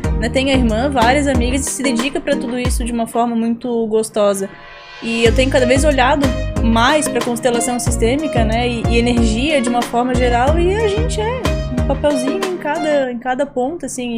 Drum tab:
CC |----------------|----------------|x---------------|----------------|
HH |x-x-x-x-x-x-x-x-|----------------|x-x-x-x-x-x-x-x-|x-x-x-x-x-x-x-x-|
CP |------x-----x---|----------------|------x-----x---|------------x---|
SD |------o---oro---|o---------------|------o---oro---|-----------ro---|
BD |o--o----o-------|o---------------|o--o--o-o-------|o--o--o-o-----o-|

CC |----------------|
HH |x-x-x-x-x-x-x-x-|
CP |------x-----x---|
SD |------o---oro---|
BD |o--o--o-o-------|